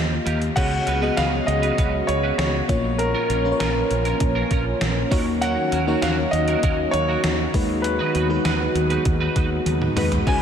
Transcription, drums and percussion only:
0.27 closed hi-hat
0.42 closed hi-hat
0.57 kick, closed hi-hat, crash
0.87 closed hi-hat
1.17 snare, closed hi-hat
1.48 closed hi-hat
1.63 closed hi-hat
1.78 kick, closed hi-hat
2.09 closed hi-hat
2.39 snare, closed hi-hat
2.69 kick, closed hi-hat
2.99 closed hi-hat
3.30 closed hi-hat
3.60 snare, closed hi-hat
3.91 closed hi-hat
4.05 closed hi-hat
4.20 kick, closed hi-hat
4.51 kick, closed hi-hat
4.81 snare, closed hi-hat
5.12 kick, open hi-hat
5.42 closed hi-hat
5.72 closed hi-hat
6.02 snare, closed hi-hat
6.33 closed hi-hat
6.48 closed hi-hat
6.63 kick, closed hi-hat
6.94 closed hi-hat
7.24 snare, closed hi-hat
7.54 kick, open hi-hat
7.84 closed hi-hat
8.15 closed hi-hat
8.45 snare, closed hi-hat
8.76 closed hi-hat
8.90 closed hi-hat
9.05 kick, closed hi-hat
9.36 kick, closed hi-hat
9.66 closed hi-hat, high tom
9.82 mid tom
9.97 mid tom, open hi-hat
10.12 closed hi-hat, floor tom
10.27 kick, crash

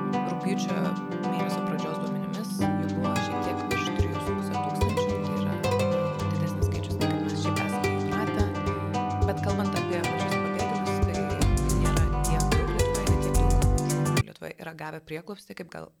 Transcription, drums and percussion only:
0.13 cabasa
0.29 cabasa
0.41 cabasa
0.56 cabasa
0.68 cabasa
0.84 cabasa
0.96 cabasa
1.12 cabasa
1.23 cabasa
1.39 cabasa
1.51 cabasa
1.79 cabasa
1.94 cabasa
2.06 cabasa
2.34 cabasa
2.49 cabasa
2.61 cabasa
2.89 cabasa
3.05 cabasa
3.16 cabasa
3.44 djembe slap, cabasa
3.59 cabasa
3.71 djembe slap, cabasa
3.99 djembe bass, cabasa
4.15 cabasa
4.26 djembe tone, cabasa
4.54 cabasa
4.69 cabasa
4.81 djembe bass, cabasa
5.09 djembe tone, cabasa
5.25 cabasa
5.36 cabasa
5.63 djembe slap, cabasa
5.80 cabasa
5.92 cabasa
6.19 djembe slap, cabasa
6.35 cabasa
6.47 cabasa
6.62 djembe tone, djembe bass
6.74 djembe tone, cabasa
6.90 djembe tone, cabasa
7.02 cabasa
7.29 cabasa
7.45 cabasa
7.57 cabasa
7.84 djembe slap, cabasa
8.00 cabasa
8.12 djembe slap, cabasa
8.39 djembe bass, cabasa
8.55 cabasa
8.66 djembe tone, cabasa
8.94 cabasa
9.10 cabasa
9.22 djembe bass, cabasa
9.38 cabasa
9.49 djembe tone, cabasa
9.65 cabasa
9.77 cabasa
9.92 cabasa
10.04 djembe slap, cabasa
10.20 cabasa
10.31 cabasa
10.59 djembe slap, cabasa
10.75 cabasa
10.86 cabasa
11.02 djembe tone, djembe bass, cabasa
11.14 djembe tone, cabasa
11.30 djembe slap, djembe tone, cabasa
11.42 kick, closed hi-hat, cabasa
11.57 closed hi-hat, cabasa
11.69 closed hi-hat, cabasa
11.85 cabasa
11.97 kick, closed hi-hat, cabasa
12.25 closed hi-hat, cabasa
12.40 closed hi-hat, cabasa
12.52 kick, cross-stick, closed hi-hat, cabasa
12.79 closed hi-hat, djembe bass, cabasa
12.94 closed hi-hat, djembe slap, cabasa
13.07 kick, closed hi-hat, djembe tone, cabasa
13.23 cabasa
13.35 djembe slap, cabasa
13.50 closed hi-hat, djembe slap, cabasa
13.62 kick, closed hi-hat, cabasa
13.78 closed hi-hat, cabasa
13.90 closed hi-hat, cabasa
14.06 djembe slap, cabasa
14.17 kick, closed hi-hat, cabasa

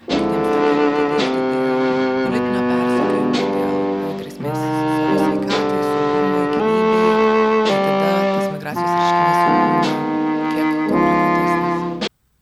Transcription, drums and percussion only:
0.09 brush sweep, snare
1.18 brush sweep, snare, hi-hat pedal
2.25 brush sweep
3.33 brush sweep, snare, hi-hat pedal
4.41 brush sweep
5.49 brush sweep, snare, hi-hat pedal
6.57 brush sweep
7.65 brush sweep, snare, hi-hat pedal
8.74 brush sweep
9.82 brush sweep, snare, hi-hat pedal
10.91 brush sweep
12.01 brush sweep, snare, hi-hat pedal

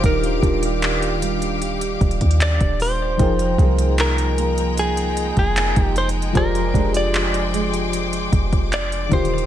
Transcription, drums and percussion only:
0.04 kick, closed hi-hat
0.24 closed hi-hat
0.43 kick, closed hi-hat
0.63 closed hi-hat
0.82 clap, closed hi-hat
1.02 closed hi-hat
1.22 closed hi-hat
1.42 closed hi-hat
1.62 closed hi-hat
1.81 closed hi-hat
2.01 kick, closed hi-hat
2.11 closed hi-hat
2.21 kick, closed hi-hat
2.31 closed hi-hat
2.41 clap, closed hi-hat
2.61 kick, closed hi-hat
2.80 open hi-hat
3.19 kick, closed hi-hat
3.39 closed hi-hat
3.58 kick, closed hi-hat
3.79 closed hi-hat
3.98 clap, closed hi-hat
4.18 closed hi-hat
4.38 closed hi-hat
4.58 closed hi-hat
4.78 closed hi-hat
4.97 closed hi-hat
5.17 closed hi-hat
5.37 kick, closed hi-hat
5.57 clap, closed hi-hat
5.76 kick, closed hi-hat
5.96 closed hi-hat
6.09 closed hi-hat
6.22 closed hi-hat
6.35 kick, closed hi-hat
6.55 closed hi-hat
6.74 kick, closed hi-hat
6.94 closed hi-hat
7.14 clap, closed hi-hat
7.34 closed hi-hat
7.54 closed hi-hat
7.74 closed hi-hat
7.93 closed hi-hat
8.13 closed hi-hat
8.33 kick, closed hi-hat
8.53 kick, closed hi-hat
8.73 clap, closed hi-hat
8.92 closed hi-hat
9.12 kick, closed hi-hat, open hi-hat
9.25 closed hi-hat
9.38 closed hi-hat

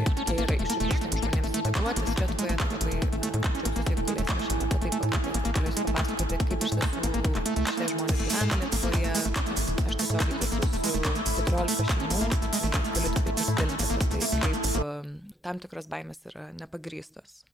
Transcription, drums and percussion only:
0.06 kick, closed hi-hat
0.17 closed hi-hat
0.27 closed hi-hat
0.38 closed hi-hat
0.48 kick, closed hi-hat
0.59 closed hi-hat
0.70 closed hi-hat
0.80 closed hi-hat
0.91 kick, closed hi-hat
1.01 closed hi-hat
1.12 closed hi-hat
1.22 closed hi-hat
1.33 kick, closed hi-hat
1.44 closed hi-hat
1.54 closed hi-hat
1.65 closed hi-hat
1.75 kick, clap, closed hi-hat
1.86 closed hi-hat
1.96 closed hi-hat
2.07 closed hi-hat
2.17 kick, clap, closed hi-hat
2.28 closed hi-hat
2.39 closed hi-hat
2.49 closed hi-hat
2.60 kick, clap, closed hi-hat
2.70 closed hi-hat
2.81 closed hi-hat
2.91 closed hi-hat
3.02 kick, closed hi-hat
3.12 closed hi-hat
3.23 closed hi-hat
3.34 closed hi-hat
3.44 kick, clap, closed hi-hat
3.55 closed hi-hat
3.65 closed hi-hat
3.76 closed hi-hat
3.86 kick, closed hi-hat
3.97 closed hi-hat
4.08 closed hi-hat
4.18 closed hi-hat
4.29 kick, clap, closed hi-hat
4.39 closed hi-hat
4.50 closed hi-hat
4.60 closed hi-hat
4.71 kick, closed hi-hat
4.82 closed hi-hat
4.92 closed hi-hat
5.03 closed hi-hat
5.13 kick, clap, closed hi-hat
5.24 closed hi-hat
5.34 closed hi-hat
5.45 closed hi-hat
5.55 kick, clap, closed hi-hat
5.66 closed hi-hat
5.77 closed hi-hat
5.87 closed hi-hat
5.98 kick, clap, closed hi-hat
6.08 closed hi-hat
6.19 closed hi-hat
6.29 closed hi-hat
6.40 kick, closed hi-hat
6.51 closed hi-hat
6.61 closed hi-hat
6.72 closed hi-hat
6.82 kick, clap, closed hi-hat
6.93 closed hi-hat
7.03 closed hi-hat
7.14 closed hi-hat
7.25 kick, closed hi-hat
7.35 clap, closed hi-hat
7.46 closed hi-hat
7.56 closed hi-hat
7.67 clap, closed hi-hat
7.77 closed hi-hat
7.88 closed hi-hat
7.98 closed hi-hat
8.08 kick, closed hi-hat, crash, maracas
8.20 closed hi-hat
8.30 open hi-hat, maracas
8.40 closed hi-hat, maracas
8.51 kick, clap, closed hi-hat, maracas
8.62 closed hi-hat
8.72 open hi-hat, maracas
8.83 closed hi-hat, maracas
8.93 kick, clap, closed hi-hat, maracas
9.04 closed hi-hat, maracas
9.15 open hi-hat, maracas
9.25 closed hi-hat, maracas
9.36 kick, clap, closed hi-hat, maracas
9.46 closed hi-hat, maracas
9.57 open hi-hat, maracas
9.67 closed hi-hat, maracas
9.78 kick, closed hi-hat, maracas
9.89 closed hi-hat
9.99 open hi-hat, maracas
10.10 closed hi-hat, maracas
10.20 kick, clap, closed hi-hat, maracas
10.31 closed hi-hat
10.41 open hi-hat, maracas
10.52 closed hi-hat, maracas
10.62 kick, closed hi-hat, maracas
10.73 closed hi-hat, maracas
10.84 open hi-hat, maracas
10.94 closed hi-hat, maracas
11.04 kick, clap, closed hi-hat, maracas
11.15 closed hi-hat, maracas
11.26 open hi-hat, maracas
11.36 closed hi-hat, maracas
11.47 kick, closed hi-hat, maracas
11.58 closed hi-hat
11.68 open hi-hat, maracas
11.79 closed hi-hat, maracas
11.89 kick, clap, closed hi-hat, maracas
12.00 closed hi-hat
12.10 open hi-hat, maracas
12.21 closed hi-hat, maracas
12.32 kick, clap, closed hi-hat, maracas
12.42 closed hi-hat, maracas
12.53 open hi-hat, maracas
12.63 closed hi-hat, maracas
12.74 kick, clap, closed hi-hat, maracas
12.84 closed hi-hat, maracas
12.95 open hi-hat, maracas
13.05 closed hi-hat, maracas
13.16 kick, closed hi-hat, maracas
13.27 closed hi-hat
13.37 open hi-hat, maracas
13.48 closed hi-hat, maracas
13.58 kick, clap, closed hi-hat, maracas
13.69 closed hi-hat, maracas
13.79 open hi-hat, maracas
13.90 closed hi-hat, maracas
14.01 kick, closed hi-hat, maracas
14.11 closed hi-hat, maracas
14.21 open hi-hat, maracas
14.32 closed hi-hat, maracas
14.43 kick, clap, closed hi-hat, maracas
14.53 closed hi-hat, maracas
14.64 open hi-hat, maracas
14.74 closed hi-hat, maracas

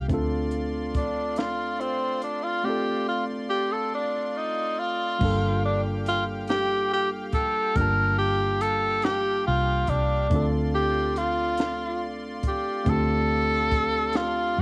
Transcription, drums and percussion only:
0.10 kick, closed hi-hat
0.51 closed hi-hat
0.95 kick, closed hi-hat
1.36 snare, closed hi-hat
1.81 closed hi-hat
2.22 closed hi-hat
5.21 kick, crash
6.06 closed hi-hat
6.48 snare, closed hi-hat
7.33 kick, closed hi-hat
7.76 kick, closed hi-hat
8.61 closed hi-hat
9.02 snare, closed hi-hat
9.87 kick, closed hi-hat
10.31 kick, closed hi-hat
11.16 closed hi-hat
11.57 snare, closed hi-hat
12.43 kick, closed hi-hat
12.86 kick, closed hi-hat
13.71 kick, closed hi-hat
14.13 snare, closed hi-hat

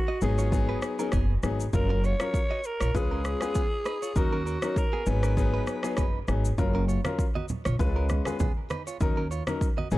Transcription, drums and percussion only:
0.21 shaker
0.38 shaker
0.52 kick, shaker
0.82 cross-stick, shaker
0.99 shaker
1.12 kick, cross-stick, shaker
1.43 cross-stick, shaker
1.60 shaker
1.73 kick, shaker
2.04 shaker
2.20 cross-stick, shaker
2.34 kick, shaker
2.64 shaker
2.81 cross-stick, shaker
2.95 kick, shaker
3.25 cross-stick, shaker
3.41 cross-stick, shaker
3.55 kick, shaker
3.86 cross-stick, shaker
4.03 shaker
4.16 kick, shaker
4.47 shaker
4.62 cross-stick, shaker
4.76 kick, shaker
5.06 shaker
5.23 cross-stick, shaker
5.37 kick, shaker
5.67 cross-stick, shaker
5.83 cross-stick, shaker
5.97 kick, cross-stick, shaker
6.28 cross-stick, shaker
6.45 shaker
6.58 kick, shaker
6.89 shaker
7.05 cross-stick, high conga, shaker
7.19 kick, shaker
7.36 high conga
7.49 low conga, shaker
7.65 cross-stick, high conga, shaker
7.79 kick, shaker
8.09 cross-stick, high conga, shaker
8.25 cross-stick, high conga, shaker
8.40 kick, high conga, low conga, shaker
8.70 cross-stick, high conga, shaker
8.87 shaker
9.01 kick, shaker
9.32 shaker
9.47 cross-stick, high conga, shaker
9.61 kick, shaker
9.78 high conga
9.91 shaker

